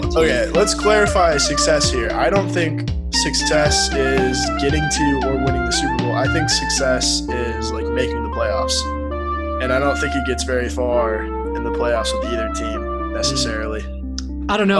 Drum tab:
HH |xxxxxxx|xxxxxxx|xxxxxxx|xxxxxxx|
SD |--o----|--o----|-oo----|--o----|
BD |o---o--|o---o--|o---o--|o--o---|

HH |-------|-------|-------|-------|
SD |-------|-------|-------|-------|
BD |-------|-------|-------|-------|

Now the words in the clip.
good team. okay, let's clarify success here. I don't think success is getting to or winning the Super Bowl. I think success is like making the playoffs. And I don't think it gets very far in the playoffs with either team necessarily. Mm. I don't know.